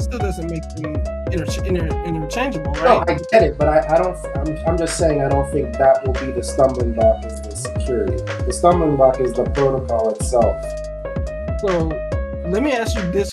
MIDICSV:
0, 0, Header, 1, 4, 480
1, 0, Start_track
1, 0, Key_signature, 4, "minor"
1, 0, Tempo, 425532
1, 230, Time_signature, 4, 2, 24, 8
1, 14997, End_track
2, 0, Start_track
2, 0, Title_t, "Grand piano"
2, 0, Program_c, 0, 0
2, 0, Note_on_c, 0, 73, 80
2, 194, Note_off_c, 0, 73, 0
2, 221, Note_on_c, 0, 78, 104
2, 422, Note_off_c, 0, 78, 0
2, 472, Note_on_c, 0, 76, 80
2, 922, Note_off_c, 0, 76, 0
2, 947, Note_on_c, 0, 75, 75
2, 1145, Note_off_c, 0, 75, 0
2, 1191, Note_on_c, 0, 76, 83
2, 1387, Note_off_c, 0, 76, 0
2, 1429, Note_on_c, 0, 72, 75
2, 1626, Note_off_c, 0, 72, 0
2, 1673, Note_on_c, 0, 73, 86
2, 2123, Note_off_c, 0, 73, 0
2, 2144, Note_on_c, 0, 68, 104
2, 2485, Note_off_c, 0, 68, 0
2, 2499, Note_on_c, 0, 72, 82
2, 2602, Note_off_c, 0, 72, 0
2, 2625, Note_on_c, 0, 73, 100
2, 2824, Note_off_c, 0, 73, 0
2, 2869, Note_on_c, 0, 73, 83
2, 3066, Note_off_c, 0, 73, 0
2, 3110, Note_on_c, 0, 72, 80
2, 3448, Note_off_c, 0, 72, 0
2, 3481, Note_on_c, 0, 72, 80
2, 4040, Note_off_c, 0, 72, 0
2, 4072, Note_on_c, 0, 76, 111
2, 4268, Note_off_c, 0, 76, 0
2, 4314, Note_on_c, 0, 75, 88
2, 4763, Note_off_c, 0, 75, 0
2, 4784, Note_on_c, 0, 73, 90
2, 4983, Note_off_c, 0, 73, 0
2, 5030, Note_on_c, 0, 75, 88
2, 5227, Note_off_c, 0, 75, 0
2, 5267, Note_on_c, 0, 76, 87
2, 5720, Note_off_c, 0, 76, 0
2, 5751, Note_on_c, 0, 75, 88
2, 5948, Note_off_c, 0, 75, 0
2, 5993, Note_on_c, 0, 73, 108
2, 6330, Note_off_c, 0, 73, 0
2, 6356, Note_on_c, 0, 75, 81
2, 6452, Note_off_c, 0, 75, 0
2, 6469, Note_on_c, 0, 76, 96
2, 6666, Note_off_c, 0, 76, 0
2, 6710, Note_on_c, 0, 76, 83
2, 6907, Note_off_c, 0, 76, 0
2, 6944, Note_on_c, 0, 73, 98
2, 7285, Note_off_c, 0, 73, 0
2, 7313, Note_on_c, 0, 73, 80
2, 7876, Note_off_c, 0, 73, 0
2, 7904, Note_on_c, 0, 78, 106
2, 8103, Note_off_c, 0, 78, 0
2, 8150, Note_on_c, 0, 76, 82
2, 8601, Note_off_c, 0, 76, 0
2, 8629, Note_on_c, 0, 75, 76
2, 8826, Note_off_c, 0, 75, 0
2, 8873, Note_on_c, 0, 76, 84
2, 9069, Note_off_c, 0, 76, 0
2, 9111, Note_on_c, 0, 72, 76
2, 9307, Note_off_c, 0, 72, 0
2, 9353, Note_on_c, 0, 73, 85
2, 9803, Note_off_c, 0, 73, 0
2, 9825, Note_on_c, 0, 68, 107
2, 10166, Note_off_c, 0, 68, 0
2, 10179, Note_on_c, 0, 72, 83
2, 10282, Note_off_c, 0, 72, 0
2, 10304, Note_on_c, 0, 73, 98
2, 10503, Note_off_c, 0, 73, 0
2, 10549, Note_on_c, 0, 73, 82
2, 10746, Note_off_c, 0, 73, 0
2, 10789, Note_on_c, 0, 72, 80
2, 11128, Note_off_c, 0, 72, 0
2, 11157, Note_on_c, 0, 72, 78
2, 11718, Note_off_c, 0, 72, 0
2, 11753, Note_on_c, 0, 76, 105
2, 11948, Note_off_c, 0, 76, 0
2, 11994, Note_on_c, 0, 75, 86
2, 12444, Note_off_c, 0, 75, 0
2, 12464, Note_on_c, 0, 73, 90
2, 12663, Note_off_c, 0, 73, 0
2, 12707, Note_on_c, 0, 75, 90
2, 12905, Note_off_c, 0, 75, 0
2, 12947, Note_on_c, 0, 76, 89
2, 13399, Note_off_c, 0, 76, 0
2, 13431, Note_on_c, 0, 75, 90
2, 13627, Note_off_c, 0, 75, 0
2, 13672, Note_on_c, 0, 73, 106
2, 14009, Note_off_c, 0, 73, 0
2, 14037, Note_on_c, 0, 75, 86
2, 14133, Note_off_c, 0, 75, 0
2, 14151, Note_on_c, 0, 76, 95
2, 14347, Note_off_c, 0, 76, 0
2, 14393, Note_on_c, 0, 76, 81
2, 14589, Note_off_c, 0, 76, 0
2, 14626, Note_on_c, 0, 73, 97
2, 14967, Note_off_c, 0, 73, 0
2, 14997, End_track
3, 0, Start_track
3, 0, Title_t, "808-style bass"
3, 0, Program_c, 1, 38
3, 0, Note_on_c, 1, 37, 102
3, 220, Note_off_c, 1, 37, 0
3, 230, Note_on_c, 1, 37, 111
3, 830, Note_on_c, 1, 49, 101
3, 847, Note_off_c, 1, 37, 0
3, 949, Note_on_c, 1, 37, 102
3, 966, Note_off_c, 1, 49, 0
3, 1063, Note_off_c, 1, 37, 0
3, 1069, Note_on_c, 1, 37, 108
3, 1415, Note_off_c, 1, 37, 0
3, 1430, Note_on_c, 1, 44, 105
3, 1660, Note_off_c, 1, 44, 0
3, 1670, Note_on_c, 1, 37, 104
3, 2131, Note_off_c, 1, 37, 0
3, 2150, Note_on_c, 1, 32, 113
3, 2381, Note_off_c, 1, 32, 0
3, 2390, Note_on_c, 1, 32, 108
3, 2869, Note_on_c, 1, 30, 101
3, 2886, Note_off_c, 1, 32, 0
3, 2983, Note_off_c, 1, 30, 0
3, 2990, Note_on_c, 1, 32, 105
3, 3335, Note_off_c, 1, 32, 0
3, 3349, Note_on_c, 1, 39, 98
3, 3580, Note_off_c, 1, 39, 0
3, 3829, Note_on_c, 1, 32, 105
3, 4060, Note_off_c, 1, 32, 0
3, 4069, Note_on_c, 1, 32, 117
3, 4876, Note_off_c, 1, 32, 0
3, 4909, Note_on_c, 1, 32, 110
3, 5149, Note_on_c, 1, 39, 103
3, 5166, Note_off_c, 1, 32, 0
3, 5264, Note_off_c, 1, 39, 0
3, 5270, Note_on_c, 1, 32, 103
3, 5616, Note_off_c, 1, 32, 0
3, 5630, Note_on_c, 1, 32, 105
3, 5976, Note_off_c, 1, 32, 0
3, 5990, Note_on_c, 1, 37, 113
3, 6221, Note_off_c, 1, 37, 0
3, 6232, Note_on_c, 1, 37, 110
3, 6577, Note_off_c, 1, 37, 0
3, 6830, Note_on_c, 1, 37, 105
3, 7176, Note_off_c, 1, 37, 0
3, 7191, Note_on_c, 1, 37, 103
3, 7651, Note_off_c, 1, 37, 0
3, 7669, Note_on_c, 1, 37, 106
3, 7900, Note_off_c, 1, 37, 0
3, 7910, Note_on_c, 1, 37, 107
3, 8510, Note_on_c, 1, 49, 105
3, 8527, Note_off_c, 1, 37, 0
3, 8630, Note_on_c, 1, 37, 106
3, 8647, Note_off_c, 1, 49, 0
3, 8744, Note_off_c, 1, 37, 0
3, 8749, Note_on_c, 1, 37, 106
3, 9095, Note_off_c, 1, 37, 0
3, 9110, Note_on_c, 1, 44, 101
3, 9455, Note_off_c, 1, 44, 0
3, 9469, Note_on_c, 1, 37, 105
3, 9815, Note_off_c, 1, 37, 0
3, 9829, Note_on_c, 1, 32, 117
3, 10060, Note_off_c, 1, 32, 0
3, 10068, Note_on_c, 1, 32, 107
3, 10548, Note_on_c, 1, 30, 102
3, 10565, Note_off_c, 1, 32, 0
3, 10663, Note_off_c, 1, 30, 0
3, 10671, Note_on_c, 1, 32, 105
3, 11016, Note_off_c, 1, 32, 0
3, 11028, Note_on_c, 1, 39, 98
3, 11259, Note_off_c, 1, 39, 0
3, 11510, Note_on_c, 1, 32, 104
3, 11740, Note_off_c, 1, 32, 0
3, 11751, Note_on_c, 1, 32, 112
3, 12557, Note_off_c, 1, 32, 0
3, 12591, Note_on_c, 1, 32, 111
3, 12829, Note_on_c, 1, 39, 102
3, 12846, Note_off_c, 1, 32, 0
3, 12944, Note_off_c, 1, 39, 0
3, 12951, Note_on_c, 1, 32, 102
3, 13296, Note_off_c, 1, 32, 0
3, 13311, Note_on_c, 1, 32, 103
3, 13656, Note_off_c, 1, 32, 0
3, 13670, Note_on_c, 1, 37, 115
3, 13900, Note_off_c, 1, 37, 0
3, 13909, Note_on_c, 1, 37, 104
3, 14255, Note_off_c, 1, 37, 0
3, 14510, Note_on_c, 1, 37, 103
3, 14855, Note_off_c, 1, 37, 0
3, 14870, Note_on_c, 1, 37, 102
3, 14997, Note_off_c, 1, 37, 0
3, 14997, End_track
4, 0, Start_track
4, 0, Title_t, "Drums"
4, 230, Note_on_c, 9, 36, 124
4, 230, Note_on_c, 9, 42, 90
4, 343, Note_off_c, 9, 36, 0
4, 343, Note_off_c, 9, 42, 0
4, 470, Note_on_c, 9, 42, 52
4, 550, Note_off_c, 9, 42, 0
4, 550, Note_on_c, 9, 42, 61
4, 628, Note_off_c, 9, 42, 0
4, 628, Note_on_c, 9, 42, 63
4, 708, Note_off_c, 9, 42, 0
4, 708, Note_on_c, 9, 42, 74
4, 789, Note_off_c, 9, 42, 0
4, 789, Note_on_c, 9, 42, 85
4, 869, Note_off_c, 9, 42, 0
4, 869, Note_on_c, 9, 42, 88
4, 949, Note_on_c, 9, 37, 97
4, 982, Note_off_c, 9, 42, 0
4, 1062, Note_off_c, 9, 37, 0
4, 1069, Note_on_c, 9, 36, 95
4, 1182, Note_off_c, 9, 36, 0
4, 1189, Note_on_c, 9, 42, 77
4, 1302, Note_off_c, 9, 42, 0
4, 1430, Note_on_c, 9, 36, 91
4, 1543, Note_off_c, 9, 36, 0
4, 1551, Note_on_c, 9, 42, 74
4, 1664, Note_off_c, 9, 42, 0
4, 1670, Note_on_c, 9, 36, 61
4, 1782, Note_off_c, 9, 36, 0
4, 1789, Note_on_c, 9, 36, 69
4, 1789, Note_on_c, 9, 42, 83
4, 1902, Note_off_c, 9, 36, 0
4, 1902, Note_off_c, 9, 42, 0
4, 1909, Note_on_c, 9, 36, 94
4, 2022, Note_off_c, 9, 36, 0
4, 2030, Note_on_c, 9, 36, 101
4, 2142, Note_off_c, 9, 36, 0
4, 2150, Note_on_c, 9, 36, 120
4, 2150, Note_on_c, 9, 42, 93
4, 2263, Note_off_c, 9, 36, 0
4, 2263, Note_off_c, 9, 42, 0
4, 2629, Note_on_c, 9, 42, 82
4, 2742, Note_off_c, 9, 42, 0
4, 2750, Note_on_c, 9, 37, 77
4, 2862, Note_off_c, 9, 37, 0
4, 2870, Note_on_c, 9, 42, 87
4, 2983, Note_off_c, 9, 42, 0
4, 2990, Note_on_c, 9, 36, 91
4, 3102, Note_off_c, 9, 36, 0
4, 3109, Note_on_c, 9, 42, 82
4, 3110, Note_on_c, 9, 39, 117
4, 3222, Note_off_c, 9, 42, 0
4, 3223, Note_off_c, 9, 39, 0
4, 3471, Note_on_c, 9, 42, 75
4, 3583, Note_off_c, 9, 42, 0
4, 3590, Note_on_c, 9, 42, 68
4, 3649, Note_off_c, 9, 42, 0
4, 3649, Note_on_c, 9, 42, 66
4, 3710, Note_off_c, 9, 42, 0
4, 3710, Note_on_c, 9, 42, 70
4, 3769, Note_off_c, 9, 42, 0
4, 3769, Note_on_c, 9, 42, 68
4, 3828, Note_off_c, 9, 42, 0
4, 3828, Note_on_c, 9, 42, 80
4, 3829, Note_on_c, 9, 36, 97
4, 3941, Note_off_c, 9, 42, 0
4, 3942, Note_off_c, 9, 36, 0
4, 4070, Note_on_c, 9, 36, 126
4, 4070, Note_on_c, 9, 42, 94
4, 4182, Note_off_c, 9, 36, 0
4, 4183, Note_off_c, 9, 42, 0
4, 4309, Note_on_c, 9, 42, 53
4, 4390, Note_off_c, 9, 42, 0
4, 4390, Note_on_c, 9, 42, 70
4, 4469, Note_off_c, 9, 42, 0
4, 4469, Note_on_c, 9, 42, 86
4, 4549, Note_off_c, 9, 42, 0
4, 4549, Note_on_c, 9, 42, 81
4, 4662, Note_off_c, 9, 42, 0
4, 4910, Note_on_c, 9, 36, 93
4, 5022, Note_off_c, 9, 36, 0
4, 5029, Note_on_c, 9, 42, 80
4, 5141, Note_off_c, 9, 42, 0
4, 5270, Note_on_c, 9, 36, 93
4, 5383, Note_off_c, 9, 36, 0
4, 5390, Note_on_c, 9, 42, 78
4, 5503, Note_off_c, 9, 42, 0
4, 5509, Note_on_c, 9, 39, 113
4, 5622, Note_off_c, 9, 39, 0
4, 5630, Note_on_c, 9, 42, 87
4, 5631, Note_on_c, 9, 36, 100
4, 5743, Note_off_c, 9, 36, 0
4, 5743, Note_off_c, 9, 42, 0
4, 5751, Note_on_c, 9, 37, 84
4, 5863, Note_off_c, 9, 37, 0
4, 5990, Note_on_c, 9, 36, 124
4, 5990, Note_on_c, 9, 42, 92
4, 6103, Note_off_c, 9, 36, 0
4, 6103, Note_off_c, 9, 42, 0
4, 6470, Note_on_c, 9, 42, 86
4, 6583, Note_off_c, 9, 42, 0
4, 6590, Note_on_c, 9, 37, 73
4, 6702, Note_off_c, 9, 37, 0
4, 6710, Note_on_c, 9, 42, 86
4, 6823, Note_off_c, 9, 42, 0
4, 6830, Note_on_c, 9, 36, 97
4, 6943, Note_off_c, 9, 36, 0
4, 6949, Note_on_c, 9, 42, 78
4, 6951, Note_on_c, 9, 39, 120
4, 7062, Note_off_c, 9, 42, 0
4, 7063, Note_off_c, 9, 39, 0
4, 7311, Note_on_c, 9, 42, 73
4, 7424, Note_off_c, 9, 42, 0
4, 7430, Note_on_c, 9, 42, 69
4, 7490, Note_off_c, 9, 42, 0
4, 7490, Note_on_c, 9, 42, 67
4, 7549, Note_off_c, 9, 42, 0
4, 7549, Note_on_c, 9, 42, 70
4, 7609, Note_off_c, 9, 42, 0
4, 7609, Note_on_c, 9, 42, 69
4, 7667, Note_off_c, 9, 42, 0
4, 7667, Note_on_c, 9, 42, 80
4, 7669, Note_on_c, 9, 36, 102
4, 7780, Note_off_c, 9, 42, 0
4, 7782, Note_off_c, 9, 36, 0
4, 7909, Note_on_c, 9, 42, 92
4, 7910, Note_on_c, 9, 36, 127
4, 8022, Note_off_c, 9, 36, 0
4, 8022, Note_off_c, 9, 42, 0
4, 8149, Note_on_c, 9, 42, 52
4, 8229, Note_off_c, 9, 42, 0
4, 8229, Note_on_c, 9, 42, 61
4, 8309, Note_off_c, 9, 42, 0
4, 8309, Note_on_c, 9, 42, 69
4, 8389, Note_off_c, 9, 42, 0
4, 8389, Note_on_c, 9, 42, 76
4, 8469, Note_off_c, 9, 42, 0
4, 8469, Note_on_c, 9, 42, 82
4, 8549, Note_off_c, 9, 42, 0
4, 8549, Note_on_c, 9, 42, 88
4, 8628, Note_on_c, 9, 37, 104
4, 8662, Note_off_c, 9, 42, 0
4, 8741, Note_off_c, 9, 37, 0
4, 8749, Note_on_c, 9, 36, 94
4, 8862, Note_off_c, 9, 36, 0
4, 8869, Note_on_c, 9, 42, 82
4, 8982, Note_off_c, 9, 42, 0
4, 9110, Note_on_c, 9, 36, 89
4, 9222, Note_off_c, 9, 36, 0
4, 9230, Note_on_c, 9, 42, 76
4, 9343, Note_off_c, 9, 42, 0
4, 9349, Note_on_c, 9, 39, 116
4, 9461, Note_off_c, 9, 39, 0
4, 9469, Note_on_c, 9, 42, 85
4, 9470, Note_on_c, 9, 36, 100
4, 9582, Note_off_c, 9, 36, 0
4, 9582, Note_off_c, 9, 42, 0
4, 9589, Note_on_c, 9, 37, 85
4, 9702, Note_off_c, 9, 37, 0
4, 9829, Note_on_c, 9, 36, 126
4, 9830, Note_on_c, 9, 42, 91
4, 9942, Note_off_c, 9, 36, 0
4, 9942, Note_off_c, 9, 42, 0
4, 10310, Note_on_c, 9, 42, 84
4, 10423, Note_off_c, 9, 42, 0
4, 10430, Note_on_c, 9, 37, 71
4, 10543, Note_off_c, 9, 37, 0
4, 10551, Note_on_c, 9, 42, 91
4, 10664, Note_off_c, 9, 42, 0
4, 10670, Note_on_c, 9, 36, 94
4, 10783, Note_off_c, 9, 36, 0
4, 10789, Note_on_c, 9, 42, 82
4, 10790, Note_on_c, 9, 39, 122
4, 10902, Note_off_c, 9, 42, 0
4, 10903, Note_off_c, 9, 39, 0
4, 11151, Note_on_c, 9, 42, 76
4, 11264, Note_off_c, 9, 42, 0
4, 11271, Note_on_c, 9, 42, 68
4, 11331, Note_off_c, 9, 42, 0
4, 11331, Note_on_c, 9, 42, 68
4, 11390, Note_off_c, 9, 42, 0
4, 11390, Note_on_c, 9, 42, 68
4, 11450, Note_off_c, 9, 42, 0
4, 11450, Note_on_c, 9, 42, 67
4, 11509, Note_off_c, 9, 42, 0
4, 11509, Note_on_c, 9, 42, 81
4, 11510, Note_on_c, 9, 36, 101
4, 11622, Note_off_c, 9, 42, 0
4, 11623, Note_off_c, 9, 36, 0
4, 11750, Note_on_c, 9, 36, 127
4, 11750, Note_on_c, 9, 42, 93
4, 11863, Note_off_c, 9, 36, 0
4, 11863, Note_off_c, 9, 42, 0
4, 11990, Note_on_c, 9, 42, 54
4, 12071, Note_off_c, 9, 42, 0
4, 12071, Note_on_c, 9, 42, 72
4, 12151, Note_off_c, 9, 42, 0
4, 12151, Note_on_c, 9, 42, 87
4, 12231, Note_off_c, 9, 42, 0
4, 12231, Note_on_c, 9, 42, 82
4, 12343, Note_off_c, 9, 42, 0
4, 12591, Note_on_c, 9, 36, 98
4, 12703, Note_off_c, 9, 36, 0
4, 12710, Note_on_c, 9, 42, 82
4, 12823, Note_off_c, 9, 42, 0
4, 12951, Note_on_c, 9, 36, 88
4, 13063, Note_off_c, 9, 36, 0
4, 13071, Note_on_c, 9, 42, 78
4, 13184, Note_off_c, 9, 42, 0
4, 13189, Note_on_c, 9, 39, 115
4, 13302, Note_off_c, 9, 39, 0
4, 13310, Note_on_c, 9, 42, 88
4, 13311, Note_on_c, 9, 36, 98
4, 13423, Note_off_c, 9, 36, 0
4, 13423, Note_off_c, 9, 42, 0
4, 13430, Note_on_c, 9, 37, 82
4, 13542, Note_off_c, 9, 37, 0
4, 13670, Note_on_c, 9, 36, 124
4, 13670, Note_on_c, 9, 42, 91
4, 13783, Note_off_c, 9, 36, 0
4, 13783, Note_off_c, 9, 42, 0
4, 14150, Note_on_c, 9, 42, 83
4, 14263, Note_off_c, 9, 42, 0
4, 14269, Note_on_c, 9, 37, 74
4, 14382, Note_off_c, 9, 37, 0
4, 14390, Note_on_c, 9, 42, 89
4, 14503, Note_off_c, 9, 42, 0
4, 14510, Note_on_c, 9, 36, 92
4, 14623, Note_off_c, 9, 36, 0
4, 14629, Note_on_c, 9, 42, 83
4, 14630, Note_on_c, 9, 39, 125
4, 14742, Note_off_c, 9, 42, 0
4, 14743, Note_off_c, 9, 39, 0
4, 14997, End_track
0, 0, End_of_file